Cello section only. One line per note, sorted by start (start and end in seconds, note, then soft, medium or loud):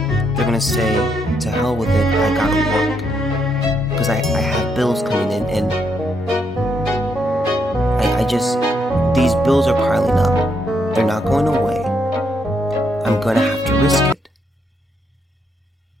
0.09 0.17 F#4 medium
0.38 0.46 G#4 medium
0.68 1.25 F#4 medium
1.26 1.34 A3 medium
1.56 1.64 B3 medium
1.85 2.43 C#4 medium
2.43 2.88 D#4 medium
2.89 2.95 C4 medium
3.04 3.62 C#4 medium
4.23 4.72 D#2 soft
4.82 5.31 A#2 soft
5.41 5.90 F#2 soft
5.99 6.48 F#2 medium
6.57 7.06 G#2 medium
7.16 7.65 D#2 medium
7.75 8.23 B2 medium
8.33 8.81 B2 medium
8.91 9.37 E2 medium
9.50 9.96 E2 medium
10.08 10.55 F#2 medium
10.67 11.13 F#2 medium
11.26 11.72 G2 medium
11.85 12.32 G2 medium
12.45 12.92 G#2 medium
13.05 13.52 G#2 soft
13.65 14.11 C#3 medium